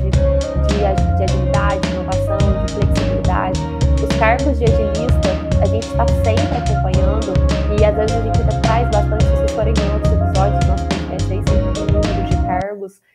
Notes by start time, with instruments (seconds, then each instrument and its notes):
Already playing: steel-string acoustic guitar F3 D#4
0.12 fingered electric bass C#2, steel-string acoustic guitar C#3 F3 C4, soft synth lead C#5, kick, closed hi-hat
0.17 steel-string acoustic guitar D#4
0.41 soft synth lead D#5, closed hi-hat
0.56 fingered electric bass C#2
0.69 soft synth lead F5, snare, closed hi-hat
0.98 fingered electric bass F2, kick, closed hi-hat
1.26 fingered electric bass C2, steel-string acoustic guitar C#3 F3 C4 D#4, soft synth lead C#5, closed hi-hat
1.54 fingered electric bass D#2, steel-string acoustic guitar F3 D#4, kick, closed hi-hat
1.70 closed hi-hat
1.83 soft synth lead C#5, snare, closed hi-hat
2.12 fingered electric bass G1, closed hi-hat
2.27 soft synth lead D#5
2.39 fingered electric bass G#1, steel-string acoustic guitar G#2 C#3 F#3 C#4 D#4, kick, closed hi-hat
2.43 steel-string acoustic guitar A#4
2.68 soft synth lead D#5, closed hi-hat
2.82 fingered electric bass G#1, kick
2.96 soft synth lead C#5, snare, closed hi-hat
3.25 fingered electric bass A#1, kick, closed hi-hat
3.52 fingered electric bass D#2, steel-string acoustic guitar F#3 C#4 D#4 A#4, soft synth lead A#4, closed hi-hat
3.81 fingered electric bass C#2, steel-string acoustic guitar F#3 C#4 D#4 A#4, soft synth lead C#5, kick, closed hi-hat
3.98 closed hi-hat
4.10 fingered electric bass C#2, soft synth lead C#5, snare, closed hi-hat
4.39 fingered electric bass D2, closed hi-hat
4.65 fingered electric bass D#2, steel-string acoustic guitar D#3 F#3 C#4, soft synth lead C#5, kick, closed hi-hat
4.70 steel-string acoustic guitar F4
4.95 soft synth lead D#5, closed hi-hat
5.09 fingered electric bass D#2, kick
5.23 snare, closed hi-hat
5.52 fingered electric bass F#2, soft synth lead C#5, kick, closed hi-hat
5.65 closed hi-hat
5.79 steel-string acoustic guitar D#3 F#3 C#4 F4, closed hi-hat
5.94 fingered electric bass C#2
6.08 fingered electric bass F2, steel-string acoustic guitar F#3 C#4 F4, kick, closed hi-hat
6.22 fingered electric bass F#2, closed hi-hat
6.37 soft synth lead F5, snare, closed hi-hat
6.51 fingered electric bass D#2, snare
6.65 fingered electric bass C2, soft synth lead F5, closed hi-hat
6.92 fingered electric bass C#2, steel-string acoustic guitar C#3 F3, tonewheel organ C#4 D#4 F4, soft synth lead C#5, kick, closed hi-hat
6.97 steel-string acoustic guitar D#4, tonewheel organ G#4
7.22 closed hi-hat
7.35 fingered electric bass C#2, soft synth lead C#5, kick
7.49 soft synth lead D#5, snare, closed hi-hat
7.78 fingered electric bass D#2, kick, closed hi-hat
7.93 soft synth lead F5
8.06 fingered electric bass G#1, steel-string acoustic guitar C#3 F3 C4 D#4, soft synth lead F5, closed hi-hat
8.34 fingered electric bass C2, steel-string acoustic guitar F3 C4 D#4, kick, closed hi-hat
8.51 closed hi-hat
8.63 fingered electric bass C2, soft synth lead F5, snare, closed hi-hat
8.92 fingered electric bass C2, soft synth lead F5, closed hi-hat
9.19 fingered electric bass C#2, steel-string acoustic guitar C#3 F3, soft synth lead C#5, kick, closed hi-hat
9.24 steel-string acoustic guitar D#4
9.48 closed hi-hat
9.62 fingered electric bass C#2, soft synth lead C#5
9.76 soft synth lead D#5, snare, closed hi-hat
10.05 fingered electric bass F2, kick, closed hi-hat
10.20 soft synth lead F5
10.33 fingered electric bass C2, steel-string acoustic guitar C#3 F3 C4 D#4, soft synth lead F5, closed hi-hat
10.61 fingered electric bass D#2, steel-string acoustic guitar F3 C4 D#4, kick, closed hi-hat
10.78 closed hi-hat
10.91 snare, closed hi-hat
11.19 fingered electric bass G1, closed hi-hat
11.44 fingered electric bass G#1, steel-string acoustic guitar G#2 C#3, tonewheel organ C#4 D#4 F#4, soft synth lead C#5, kick, closed hi-hat
11.48 steel-string acoustic guitar F#3 C#4 D#4 A#4, tonewheel organ A#4
11.75 soft synth lead D#5, closed hi-hat
11.88 fingered electric bass G#1, kick
12.03 soft synth lead F5, snare, closed hi-hat
12.31 fingered electric bass A#1, kick, closed hi-hat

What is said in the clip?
de de, de agilidade, inovação, de flexibilidade. Os cargos de agilista, a gente está sempre acompanhando, e às vezes a gente até traz bastante, se vocês forem ver outros episódios do nosso podcast aí, sempre tem números de cargos,